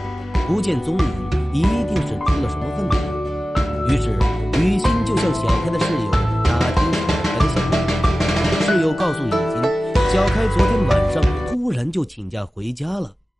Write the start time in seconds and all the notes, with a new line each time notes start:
Already playing: G1 G2 G3 B3 D4 F#4 B5
0.04 B3
0.18 B3 D4 F#4
0.34 G3 B3 D4 F#4 B5, kick, snare
0.51 B3 D4 F#4
0.67 G3 B3 D4 F#4
0.99 G1 G2 D6, kick, snare, floor tom
1.15 B3 D4 F#4
1.31 D2 G3 B3 D4 F#4, floor tom
1.63 G3 B3 D4 F#4 B5, kick, snare
1.80 B3 D4 F#4
1.96 D3 G3 B3 D4 F#4, floor tom
2.21 C6
2.26 D2 D3 F#3 A3 D4 F#4 D6, kick, snare, floor tom
2.61 D4
2.76 A3 D4 F#4
2.90 D3 F#3 A3 D4 F#4 D6, kick, snare
3.09 A3 D4 F#4
3.25 F#3 A3 D4 F#4
3.55 D2 A2 E6, kick, snare, floor tom
3.73 A3 D4 F#4
3.89 A1 F#3 A3 D4 F#4, floor tom
4.05 A3 D4 F#4
4.20 D3 F#3 A3 D4 F#4 B5, kick, snare
4.36 A3 D4 F#4
4.53 F#3 A3 D4 F#4, snare, floor tom
4.84 A1 A2 E3 C4 E4 A4 C5 E5 A5 C6, kick, snare, floor tom
5.17 A4, snare
5.33 B3 C4 E4
5.48 A2 E3 B3 C4 E4 C6, kick, snare
5.64 B3 C4 E4
5.81 E3 C4 E4 C5, snare
6.13 A1 A4 E6, kick, snare, floor tom
6.29 B3 C4 E4
6.44 E2 E3 B3 C4 E4, snare, floor tom
6.60 B3 C4 E4, snare
6.76 A2 E3 B3 C4 E4 C5 C6, kick, snare
6.92 B3 C4 E4, snare
7.07 E3 C4 E4 A4, snare, floor tom
7.24 snare
7.39 E1 E2 B2 E3 G3 D4 E4 D6, kick, snare, floor tom
7.56 snare
7.72 E5, snare
7.87 E3 G3 D4 E4, snare
8.03 E2 B2 E3 G3 D4 E4 G4 D6, kick, snare
8.19 E3 G3 D4 E4, snare
8.28 snare
8.35 E3 G3 D4 E4, snare
8.44 snare
8.52 snare
8.60 snare
8.68 E5 F#6
8.83 E3 G3 D4 E4
8.98 E3 G3 D4 E4 G4
9.31 E2 B2 E3 G3 D4 E4 A4 E6
9.46 E3 G3 D4 E4
9.62 E3 G3 D4 E4 A4 E5
9.94 G1 G3 B3 D4 F#4 B4, kick, floor tom, crash
10.26 G3 B3 D4 F#4, floor tom
10.59 B4, kick, snare
10.73 G3 B3 D4 F#4
10.89 G3 B3 D4 F#4 D5, floor tom
11.05 B3 D4 F#4
11.23 kick, floor tom
11.37 B3 D4 F#4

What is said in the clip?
不见踪影，一定是出了什么问题。于是雨欣就向小开的室友打听小开的下落。室友告诉雨欣，小开昨天晚上突然就请假回家了。